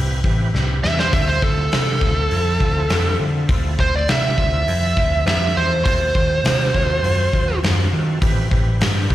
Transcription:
Already playing: picked electric bass C2, tonewheel organ C4 E4 G4 B4
0.23 picked electric bass A1, tonewheel organ C4 E4 G4 B4, kick
0.52 picked electric bass C2, tonewheel organ C4 E4 G4 B4, snare
0.81 picked electric bass E2, tonewheel organ C4 E4 G4 B4, lead electric guitar E5, snare
0.99 lead electric guitar C5, snare
1.11 picked electric bass D2, tonewheel organ C4 E4 F4 A4, lead electric guitar E5, kick, open hi-hat
1.27 lead electric guitar C5
1.40 picked electric bass D2, tonewheel organ C4 E4 F4 A4, lead electric guitar A4, kick
1.69 picked electric bass C3, tonewheel organ C4 E4 F4 A4, snare, open hi-hat
2.00 picked electric bass D2, tonewheel organ C4 E4 F4 A4, kick
2.29 picked electric bass F2, tonewheel organ C4 E4 F4 A4, open hi-hat
2.57 picked electric bass D2, tonewheel organ C4 E4 F4 A4, kick
2.87 picked electric bass F2, tonewheel organ C4 E4 F4 B4, snare, open hi-hat
3.16 picked electric bass D3, tonewheel organ C4 E4 F4 A4
3.47 picked electric bass D2, tonewheel organ C4 E4 F4 A4, kick, open hi-hat
3.76 picked electric bass D2, tonewheel organ C4 E4 F4 A4, lead electric guitar C5, kick
3.96 lead electric guitar D5
4.06 picked electric bass C3, tonewheel organ C4 E4 F4 A4, snare, open hi-hat
4.11 lead electric guitar E5
4.36 picked electric bass D2, tonewheel organ C4 E4 F4 A4, kick
4.65 picked electric bass F2, tonewheel organ C4 E4 F4 A4, open hi-hat
4.94 picked electric bass D2, tonewheel organ C4 E4 F4 A4, kick
5.26 picked electric bass F2, tonewheel organ C4 E4 F4 A4, lead electric guitar E5, snare, open hi-hat
5.55 picked electric bass E2, tonewheel organ C4 E4 F4 A4, lead electric guitar C5
5.84 picked electric bass D#2, tonewheel organ C4 F4 F#4 A4, lead electric guitar C5, kick, open hi-hat
6.14 picked electric bass D#2, tonewheel organ C4 F4 F#4 A4, kick
6.44 picked electric bass C3, tonewheel organ C4 F4 F#4 A4, snare, open hi-hat
6.73 picked electric bass D#2, tonewheel organ C4 F4 F#4 A4, kick
7.03 picked electric bass F#2, tonewheel organ C4 F4 F#4 A4, open hi-hat
7.33 picked electric bass D#2, tonewheel organ C4 F4 F#4 A4, kick
7.63 picked electric bass F#2, tonewheel organ C4 F4 F#4 A4, snare, open hi-hat
7.92 picked electric bass D#3, tonewheel organ C4 F4 F#4 A4
8.21 picked electric bass A1, tonewheel organ C4 E4 G4 B4, kick, open hi-hat
8.50 picked electric bass A1, tonewheel organ C4 E4 G4 B4, kick
8.79 picked electric bass G2, tonewheel organ C4 E4 G4 B4, snare, open hi-hat
9.08 picked electric bass A1, tonewheel organ C4 E4 G4 B4, kick

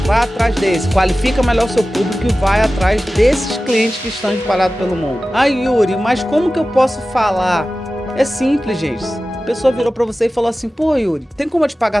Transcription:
Already playing: fm electric piano F#3 E4 A4 F#5 G#5
0.05 detuned saw bass C#2, synth pluck A4, kick, closed hi-hat, ride
0.14 snare
0.22 closed hi-hat, ride
0.39 fm electric piano F#3 E4 G#4 A4 F#5, kick, closed hi-hat, ride
0.57 snare, closed hi-hat, open hi-hat
0.64 fm electric piano F#3 E4 G#4 A4 F#5, ride
0.74 closed hi-hat, ride
0.83 detuned saw bass F#2
0.91 detuned saw bass F#1, kick, closed hi-hat, ride
1.01 ride
1.08 snare, closed hi-hat, ride
1.18 closed hi-hat, ride
1.26 snare, closed hi-hat, ride
1.34 snare
1.43 detuned saw bass C#2, kick, closed hi-hat, ride
1.52 snare
1.60 closed hi-hat, ride
1.69 fm electric piano F#3 E4 G#4 A4 F#5, ride
1.77 closed hi-hat, ride
1.95 snare, closed hi-hat, ride
2.02 fm electric piano F#3 E4 G#4 A4 F#5
2.12 closed hi-hat, ride
2.21 detuned saw bass C#2
2.29 detuned saw bass F#1, kick, closed hi-hat, ride
2.47 closed hi-hat, ride
2.54 fm electric piano F#3 E4 G#4 A4 F#5, closed hi-hat
2.64 snare, closed hi-hat, ride
2.73 snare
2.81 detuned saw bass C#2, kick, closed hi-hat, ride
2.90 snare
2.98 snare, closed hi-hat, ride
3.07 snare, ride
3.15 fm electric piano F#3 E4 G#4 A4 G#5, kick, snare, closed hi-hat, ride
3.24 closed hi-hat
3.32 snare, closed hi-hat, ride
3.42 ride
3.50 fm electric piano G#3 G#4 B4 D#5 F#5, closed hi-hat, ride
3.67 analog synth pad G#3 F#4 B4, downlifter
4.28 synth pluck B4
4.45 fm electric piano G#3 G#4 B4 D#5 F#5
4.78 fm electric piano G#3 G#4 B4 D#5 F#5
5.23 synth pluck D#5
5.30 fm electric piano G#3 G#4 B4 D#5 F#5
5.66 synth pluck F#5
5.91 fm electric piano G#3 G#4 B4 D#5 F#5
6.16 fm electric piano G#3 G#4 B4 D#5 F#5
6.43 analog synth pad G#5
7.20 fm electric piano G#3 G#4 B4 D#5 F#5
7.54 fm electric piano G#3 G#4 B4 D#5 F#5
8.06 fm electric piano G#3 G#4 B4 D#5 F#5
8.67 fm electric piano G#3 G#4 B4 D#5 G#5
9.00 fm electric piano F#3 E4 G#4 A4 E5
9.19 analog synth pad A3 F#4 E5
9.80 synth pluck B4

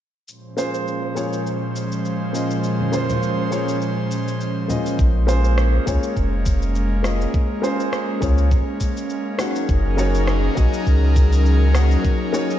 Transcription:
0.28 analog synth pad A#2 F3 G#3 C#4 C5, shaker
0.57 grand piano A#3 C#4 F4 G#4 C5, shaker
0.74 shaker
0.88 shaker
1.15 grand piano A#3 C#4 F4 G#4 C#5, shaker
1.33 shaker
1.47 shaker
1.76 shaker
1.92 shaker
2.05 shaker
2.33 grand piano A#3 C#4 F4 G#4 D#5, shaker
2.51 shaker
2.64 shaker
2.80 high conga
2.92 grand piano A#3 C#4 F4 G#4 C5, high conga, shaker
3.10 low conga, shaker
3.23 shaker
3.51 grand piano A#3 C#4 F4 G#4 C#5, shaker
3.69 shaker
3.82 shaker
4.11 shaker
4.28 shaker
4.41 shaker
4.68 grand piano A#3 C#4 F4 G#4 D#5, low conga, shaker
4.86 shaker
4.99 sub bass A#1, analog synth pad G#3 A#3 C#4, kick, shaker
5.27 grand piano A#3 C#4 F4 G#4 C5, shaker
5.45 shaker
5.58 cross-stick, shaker
5.86 sub bass C#2, grand piano A#3 C#4 F4 G#4 C#5, kick, shaker
6.03 shaker
6.17 sub bass F1, kick, shaker
6.46 kick, shaker
6.62 shaker
6.75 shaker
7.03 grand piano A#3 C#4 F4 G#4 D#5, cross-stick, shaker
7.21 shaker
7.34 kick, shaker
7.62 grand piano A#3 C#4 F4 G#4 C5, shaker
7.80 shaker
7.93 cross-stick, shaker
8.21 sub bass C#2, grand piano A#3 C#4 F4 G#4 C#5, kick, shaker
8.38 shaker
8.51 sub bass A#1, kick, shaker
8.80 kick, shaker
8.97 shaker
9.10 shaker
9.38 analog synth pad F#3 D#4 G#4 A#4, grand piano A#3 D#4 F#4 G#4 F#5, cross-stick, shaker
9.56 shaker
9.69 sub bass F#1, kick, shaker
9.97 grand piano A#3 D#4 F#4 G#4 C#5, shaker
10.15 shaker
10.27 cross-stick, shaker
10.55 sub bass A#1, grand piano A#3 D#4 F#4 G#4 D#5, kick, shaker
10.73 shaker
10.87 sub bass C#2, kick, shaker
11.16 kick, shaker
11.33 shaker
11.46 shaker
11.73 grand piano A#3 D#4 F#4 G#4 F#5, cross-stick, shaker
11.91 shaker
12.05 kick, shaker
12.33 grand piano A#3 D#4 F#4 G#4 C#5, shaker
12.51 shaker

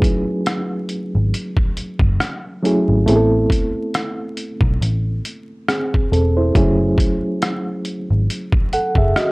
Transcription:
Already playing: reed electric piano F#3 A3 C#4 D#4 E4 G#4 B4
0.02 kick, closed hi-hat
0.46 cross-stick, closed hi-hat
0.89 closed hi-hat
1.15 picked electric bass G#1
1.34 closed hi-hat
1.57 kick
1.77 closed hi-hat
1.99 picked electric bass F#1, kick
2.20 cross-stick, closed hi-hat
2.63 reed electric piano F#3 A3 C#4 E4 G#4, closed hi-hat
2.89 picked electric bass G#1
3.06 picked electric bass A1, reed electric piano A3 B3 C4 E4 G#4, closed hi-hat
3.16 reed electric piano A4
3.50 kick, closed hi-hat
3.94 cross-stick, closed hi-hat
4.37 closed hi-hat
4.61 picked electric bass B1, kick
4.81 picked electric bass A1, closed hi-hat
5.25 closed hi-hat
5.69 reed electric piano C4 G#4, cross-stick, closed hi-hat
5.94 kick
6.12 picked electric bass E1, reed electric piano C4 A4, closed hi-hat
6.37 reed electric piano E4 C5
6.54 picked electric bass F#1, reed electric piano F#3 A3 C#4 E4 G#4, kick, closed hi-hat
6.98 kick, closed hi-hat
7.42 cross-stick, closed hi-hat
7.85 closed hi-hat
8.11 picked electric bass G#1
8.30 closed hi-hat
8.52 kick
8.73 reed electric piano A4 F#5, closed hi-hat
8.95 picked electric bass F#1, reed electric piano G#4 E5, kick
9.16 reed electric piano F#4 D#5, cross-stick, closed hi-hat

